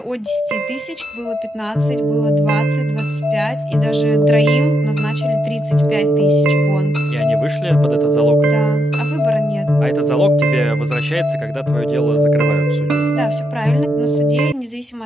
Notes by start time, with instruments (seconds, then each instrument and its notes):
0.26 marimba D5
0.51 clean electric guitar C5
1.00 violin E6
1.25 marimba E5
1.74 harp D3
2.23 marimba D5
2.49 clean electric guitar C5
2.98 violin E6
3.22 marimba E5
3.72 harp D3
4.22 marimba D5
4.47 clean electric guitar C5
4.97 violin E6
5.21 marimba E5
5.71 harp D3
6.20 marimba D5
6.46 clean electric guitar C5
6.95 violin E6
7.19 marimba E5
7.69 harp D3
8.20 marimba D5
8.44 clean electric guitar C5
8.93 violin E6
9.18 marimba E5
9.67 harp D3
10.17 marimba D5
10.42 clean electric guitar C5
10.92 violin E6
11.16 marimba E5
11.66 harp D3
12.16 marimba D5
12.40 clean electric guitar C5
12.66 marimba B4
12.90 clean electric guitar D4, violin E6
13.16 marimba E5
13.64 harp D3
14.15 marimba D5
14.39 clean electric guitar C5